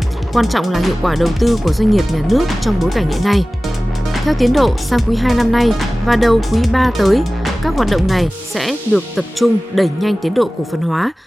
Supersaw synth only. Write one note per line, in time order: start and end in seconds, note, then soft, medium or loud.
0.74 0.80 D#4 loud
0.74 0.80 A#4 loud
0.74 0.80 D#5 loud
1.99 2.04 D#4 loud
1.99 2.04 A#4 medium
1.99 2.04 D#5 loud
2.40 2.45 D#4 loud
2.40 2.45 A#4 medium
2.40 2.45 D#5 loud
3.64 3.70 D#4 loud
3.64 3.70 A#4 medium
3.64 3.70 D#5 loud
4.05 4.11 D#4 loud
4.05 4.11 A#4 loud
4.05 4.11 D#5 loud
5.30 5.35 D#4 loud
5.30 5.35 A#4 medium
5.30 5.35 D#5 loud
5.71 5.77 D#4 medium
5.71 5.77 A#4 medium
5.71 5.77 D#5 loud
6.95 7.01 D#4 loud
6.95 7.01 A#4 medium
6.95 7.01 D#5 loud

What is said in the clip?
Quan trọng là hiệu quả đầu tư của doanh nghiệp nhà nước trong bối cảnh hiện nay. Theo tiến độ, sang quý 2 năm nay và đầu quý 3 tới, các hoạt động này sẽ được tập trung đẩy nhanh tiến độ cổ phần hóa,